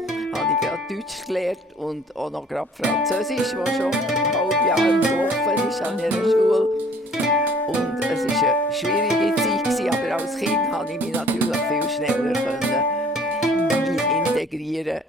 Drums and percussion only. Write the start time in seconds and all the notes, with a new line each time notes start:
2.84 riq
3.12 riq
3.39 riq
3.67 riq
3.80 riq
3.94 riq
4.62 riq
4.75 riq
4.89 riq
5.02 riq
5.30 riq
5.57 riq
5.84 riq
5.98 riq
6.11 riq
6.79 riq
6.93 riq
7.06 riq
7.20 riq
7.47 riq
7.74 riq
8.02 riq
8.16 riq
8.29 riq
8.96 riq
9.10 riq
9.37 riq
9.51 riq
9.65 riq
9.92 riq
10.19 riq
10.46 riq
10.73 riq
10.87 riq
11.01 riq
11.14 riq
11.28 riq
11.41 riq
11.54 riq
11.81 riq
12.09 riq
12.36 riq
12.50 riq
12.63 riq
13.31 riq
13.45 riq
13.59 riq
13.72 riq
14.00 riq
14.26 riq